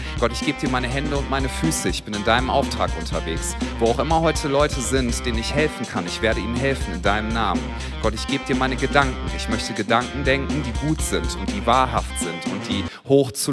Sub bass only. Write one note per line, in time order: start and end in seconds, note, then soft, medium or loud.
0.00 0.39 C2 medium
0.55 0.64 A#1 soft
0.66 1.12 A#1 loud
1.16 1.74 C2 loud
2.14 2.24 D2 soft
2.27 2.89 D2 medium
2.88 4.32 C2 medium
4.85 5.05 D2 medium
5.09 5.67 C2 loud
6.08 6.18 D2 soft
6.21 6.83 D2 medium
6.81 8.25 C2 medium
8.42 8.51 A#1 soft
8.53 8.99 A#1 loud
9.03 9.61 C2 loud
10.01 10.11 D2 soft
10.14 10.77 D2 medium
10.75 12.19 C2 medium
12.71 12.88 F2 medium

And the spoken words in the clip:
Gott, ich gebe dir meine Hände und meine Füße. Ich bin in deinem Auftrag unterwegs. Wo auch immer heute Leute sind, denen ich helfen kann, ich werde ihnen helfen in deinem Namen. Gott, ich gebe dir meine Gedanken. Ich möchte Gedanken denken, die gut sind und die wahrhaft sind und die hoch zu